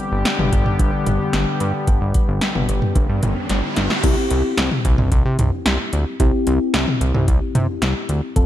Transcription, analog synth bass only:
0.12 0.24 G1 loud
0.39 0.51 G1 loud
0.53 0.65 G1 loud
0.79 0.91 G1 loud
1.06 1.19 G1 medium
1.33 1.46 G1 loud
1.61 1.73 G2 loud
1.87 2.00 G1 loud
2.01 2.13 G1 loud
2.28 2.40 G1 loud
2.55 2.67 G1 loud
2.69 2.81 G1 loud
2.95 3.08 G1 medium
3.09 3.21 G2 loud
3.23 3.35 G1 loud
3.50 3.62 G1 loud
3.77 3.89 G1 loud
4.04 4.16 C2 loud
4.31 4.43 C2 loud
4.58 4.70 C2 loud
4.85 4.97 C2 loud
4.98 5.10 C2 loud
5.12 5.24 C2 loud
5.25 5.37 C3 medium
5.39 5.51 C2 medium
5.66 5.78 C2 loud
5.93 6.05 D2 medium
6.20 6.32 C2 loud
6.47 6.59 C2 loud
6.74 6.86 C2 loud
7.01 7.13 C2 loud
7.14 7.27 C2 loud
7.28 7.40 C2 loud
7.55 7.67 C3 loud
7.82 7.94 C2 loud
8.09 8.21 D2 loud
8.36 8.45 F1 loud

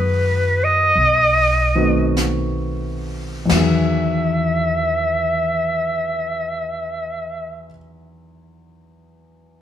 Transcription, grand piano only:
0.00 0.92 D#3 soft
0.00 0.94 F#3 soft
0.00 0.95 G#3 soft
0.00 0.97 B3 soft
0.00 0.98 F#4 medium
0.00 0.96 A#4 soft
1.75 3.49 D#3 soft
1.75 3.50 A3 soft
1.75 3.50 B3 soft
1.75 3.50 C4 soft
1.75 3.50 F#4 medium
3.46 7.64 E2 soft
3.46 7.67 E3 soft
3.52 7.72 D#3 soft
3.52 7.70 F#3 soft
3.57 7.75 G#4 medium

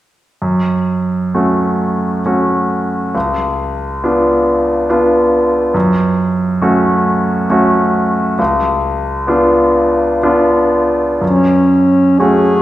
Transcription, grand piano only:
0.42 1.31 F#2 soft
1.34 2.21 A3 soft
1.34 2.21 C#4 soft
1.34 2.21 F#4 soft
2.25 3.11 A3 soft
2.25 3.11 C#4 soft
2.25 3.12 F#4 soft
3.15 3.99 C#2 soft
4.04 4.86 B3 soft
4.04 4.86 D4 soft
4.04 4.86 F4 soft
4.89 5.71 B3 soft
4.89 5.71 D4 soft
4.89 5.71 F4 soft
5.74 6.59 F#2 soft
6.62 7.46 A3 soft
6.62 7.46 C#4 soft
6.62 7.46 F#4 soft
7.50 8.35 A3 soft
7.50 8.35 C#4 soft
7.50 8.35 F#4 soft
8.39 9.26 C#2 soft
9.27 10.18 B3 soft
9.27 10.18 D4 soft
9.27 10.19 F4 soft
10.23 11.18 B3 soft
10.23 11.18 D4 soft
10.23 11.18 F4 soft
11.21 12.17 F#2 soft
12.20 12.62 A3 soft
12.20 12.62 C#4 soft
12.20 12.62 F#4 soft

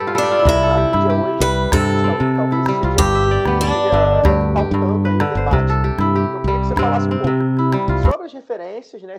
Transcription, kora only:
0.00 0.51 G2 medium
0.00 0.23 G4 medium
0.00 0.14 A4 medium
0.00 0.53 B4 medium
0.00 0.38 D5 medium
0.00 0.13 E5 medium
0.07 0.31 F4 medium
0.15 0.51 G3 medium
0.15 0.62 A4 medium
0.23 0.77 G4 medium
0.31 0.99 F4 medium
0.39 0.93 E4 medium
0.47 1.72 C3 medium
0.63 1.95 A4 medium
0.77 1.09 G4 medium
0.93 2.50 E4 medium
1.10 2.51 G4 medium
1.41 2.67 G3 medium
1.73 2.19 C3 medium
1.73 2.04 C4 medium
2.04 3.53 C4 medium
2.20 3.03 C3 medium
2.52 4.09 E4 medium
2.68 3.03 G3 medium
2.84 3.21 F4 medium
2.98 4.24 G2 medium
3.15 4.18 E5 medium
3.31 3.63 D5 medium
3.47 5.34 B3 medium
3.63 4.74 D5 medium
3.93 5.19 D3 medium
4.25 4.72 G2 medium
4.25 4.57 G4 medium
4.57 5.84 G4 medium
4.74 5.56 G2 medium
5.05 5.59 B4 medium
5.21 5.56 D3 medium
5.37 6.56 C5 medium
5.53 6.78 C3 medium
5.69 7.01 A4 medium
5.84 6.15 G4 medium
6.00 7.57 E4 medium
6.16 7.57 G4 medium
6.48 7.72 G3 medium
6.79 7.26 C3 medium
6.79 7.11 C4 medium
7.11 8.12 C4 medium
7.27 8.09 C3 medium
7.59 8.12 E4 medium
7.73 8.09 G3 medium
7.89 8.12 F4 medium
8.05 8.12 G2 medium

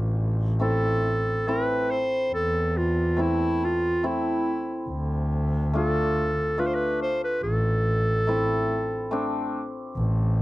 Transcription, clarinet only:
0.62 1.49 A4 medium
1.48 1.65 A#4 medium
1.65 1.93 B4 medium
1.91 2.34 C5 loud
2.34 2.79 A4 medium
2.77 3.22 F4 medium
3.21 3.66 E4 medium
3.65 4.08 F4 medium
4.06 4.90 E4 medium
5.77 6.61 A4 medium
6.59 6.68 B4 medium
6.67 6.76 C5 medium
6.75 7.02 B4 medium
7.02 7.22 C5 medium
7.24 7.43 B4 medium
7.43 9.51 A4 medium

